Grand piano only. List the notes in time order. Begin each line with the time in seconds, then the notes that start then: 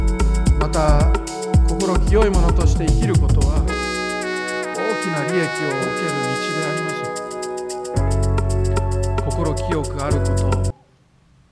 3.65 F#3 B3
3.70 D#4 G#4
5.79 F#3 B3
5.84 D#4 G#4
7.94 F#3 C#4
7.98 E4 G#4
8.07 A4
10.08 F#3 C#4
10.13 E4 B4